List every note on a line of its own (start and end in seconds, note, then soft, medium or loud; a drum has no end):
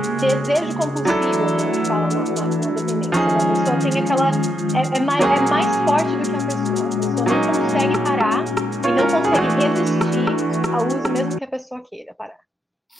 0.00 1.03 C#3 medium
0.00 1.02 G#3 medium
0.00 1.03 G#3 medium
0.00 1.03 A#3 medium
0.00 1.03 C#4 medium
0.00 1.04 F#4 medium
0.00 1.09 G4 medium
0.00 1.05 G#4 medium
0.00 1.08 G#4 medium
0.00 shaker medium
0.19 shaker medium
0.29 shaker loud
0.45 shaker medium
0.56 shaker medium
0.70 shaker soft
0.81 shaker medium
0.96 shaker medium
1.05 3.12 E3 medium
1.05 3.09 F#3 medium
1.05 3.12 A3 medium
1.05 3.10 D4 medium
1.05 3.12 D4 medium
1.05 3.11 E4 medium
1.05 3.12 F#4 medium
1.05 shaker medium
1.10 3.12 A4 medium
1.22 shaker soft
1.33 shaker medium
1.48 shaker soft
1.59 shaker medium
1.74 shaker medium
1.85 shaker medium
2.11 shaker medium
2.26 shaker soft
2.37 shaker medium
2.51 shaker soft
2.62 shaker medium
2.77 shaker soft
2.88 shaker medium
3.03 shaker medium
3.12 5.19 D#3 medium
3.12 5.16 F3 medium
3.12 5.19 G#3 medium
3.12 5.17 C#4 medium
3.12 5.19 C#4 medium
3.12 5.18 D#4 medium
3.12 5.19 F4 medium
3.12 shaker medium
3.17 5.18 G#4 medium
3.29 shaker medium
3.40 shaker medium
3.55 shaker soft
3.66 shaker medium
3.81 shaker medium
3.92 shaker medium
4.06 shaker medium
4.17 shaker medium
4.33 shaker medium
4.43 shaker loud
4.58 shaker soft
4.69 shaker medium
4.84 shaker soft
4.95 shaker medium
5.10 shaker medium
5.19 9.31 A#2 medium
5.19 7.23 F#3 medium
5.19 9.31 G#3 medium
5.19 7.24 A#3 medium
5.19 9.31 C#4 medium
5.19 7.25 C#4 medium
5.19 9.31 F#4 medium
5.19 shaker medium
5.24 7.25 G#4 medium
5.36 shaker soft
5.47 shaker medium
5.62 shaker medium
5.73 shaker medium
5.88 shaker medium
5.99 shaker medium
6.24 shaker medium
6.40 shaker medium
6.50 shaker medium
6.65 shaker medium
6.76 shaker medium
6.91 shaker medium
7.02 shaker medium
7.17 shaker medium
7.26 9.30 F#3 medium
7.26 9.31 A#3 medium
7.26 8.81 C#4 medium
7.26 shaker medium
7.31 8.82 D#4 medium
7.43 shaker medium
7.54 shaker medium
7.69 shaker soft
7.80 shaker medium
7.94 cross-stick medium
7.94 shaker medium
8.06 shaker medium
8.20 cross-stick medium
8.31 shaker medium
8.47 shaker soft
8.57 cross-stick loud
8.57 shaker loud
8.72 shaker soft
8.83 8.98 F4 medium
8.83 8.98 C#5 medium
8.83 shaker medium
8.98 9.23 C#4 medium
8.98 9.23 A#4 medium
8.98 shaker soft
9.09 shaker medium
9.24 9.49 G#4 medium
9.24 shaker medium
9.33 11.37 E3 medium
9.33 11.39 E3 medium
9.33 9.42 G#3 medium
9.33 11.39 A3 medium
9.33 11.39 D4 medium
9.33 11.38 D4 medium
9.33 11.39 F#4 medium
9.33 shaker medium
9.38 11.39 A3 medium
9.38 11.39 F#4 medium
9.50 shaker medium
9.61 shaker medium
9.76 shaker soft
9.87 shaker medium
10.01 cross-stick medium
10.01 shaker medium
10.12 shaker medium
10.27 cross-stick medium
10.38 shaker medium
10.53 shaker medium
10.64 cross-stick medium
10.64 shaker medium
10.79 shaker medium
10.90 shaker medium
11.05 cross-stick medium
11.05 shaker soft
11.16 shaker medium
11.31 shaker medium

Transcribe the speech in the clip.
desejo compulsivo que a gente fala na, na, na dependência, né? A pessoa tem aquela é, é, mais, é mais forte do que a pessoa. A pessoa não consegue parar e não consegue resistir ao uso, mesmo que a pessoa queira parar.